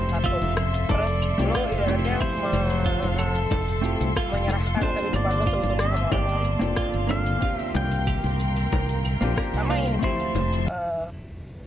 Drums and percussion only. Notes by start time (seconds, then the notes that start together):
0.09 open hi-hat, shaker
0.24 kick, claves, shaker
0.42 open hi-hat, high bongo
0.57 cross-stick, shaker
0.74 open hi-hat, shaker
0.89 kick, high bongo, shaker
1.07 open hi-hat, shaker
1.22 claves, shaker
1.39 open hi-hat, high bongo, shaker
1.55 kick, cross-stick, shaker
1.72 open hi-hat, shaker
1.88 high bongo, shaker
2.05 open hi-hat, shaker
2.20 kick, claves, shaker
2.37 open hi-hat, shaker
2.53 high bongo, shaker
2.70 open hi-hat, shaker
2.86 kick, shaker
3.03 open hi-hat, high bongo, shaker
3.18 claves, shaker
3.35 open hi-hat, shaker
3.51 kick, high bongo, shaker
3.68 open hi-hat, shaker
3.84 shaker
4.01 open hi-hat, high bongo, shaker
4.16 kick, cross-stick, claves, shaker
4.34 open hi-hat, shaker
4.48 high bongo, shaker
4.66 open hi-hat, shaker
4.82 kick, shaker
4.98 open hi-hat, shaker
5.13 high bongo, claves, shaker
5.31 open hi-hat, shaker
5.46 kick, shaker
5.63 open hi-hat, high bongo
5.79 cross-stick, shaker
5.96 open hi-hat, shaker
6.12 kick, high bongo, claves, shaker
6.29 open hi-hat, shaker
6.44 shaker
6.61 open hi-hat, high bongo, shaker
6.76 kick, cross-stick, shaker
6.94 open hi-hat, shaker
7.09 high bongo, claves, shaker
7.26 open hi-hat, shaker
7.42 kick, shaker
7.59 open hi-hat, shaker
7.75 high bongo, shaker
7.92 open hi-hat, shaker
8.07 kick, claves, shaker
8.24 open hi-hat, high bongo, shaker
8.40 shaker
8.56 open hi-hat, shaker
8.72 kick, high bongo, shaker
8.89 open hi-hat, shaker
9.05 claves, shaker
9.22 open hi-hat, high bongo, shaker
9.37 kick, cross-stick, shaker
9.54 open hi-hat, shaker
9.70 high bongo, shaker
9.87 open hi-hat, shaker
10.03 kick, shaker
10.20 open hi-hat, shaker
10.35 high bongo, shaker
10.53 open hi-hat, shaker